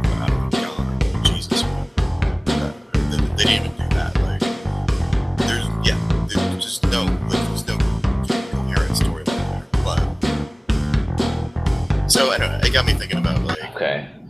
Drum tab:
HH |o---o---o---o---|o---o---o---o---|o---o---o---o---|o---o---o---o---|
SD |----o-------o---|----o-------o---|----o-------o---|----o-------o---|
T1 |----------------|----------------|----------------|----------------|
FT |----------------|----------------|----------------|----------------|
BD |o-o-----o-o-----|o-o-----o-o-----|o-o-----o-o-----|o-o-----o-o-----|

HH |o---o---o---o---|o---o---o---o---|o---o---o-------|
SD |----o-------o---|----o-------o---|----o-----------|
T1 |----------------|----------------|------------o---|
FT |----------------|----------------|---------------o|
BD |o-o-----o-o-----|o-o-----o-o-----|o-o-----o-o--oo-|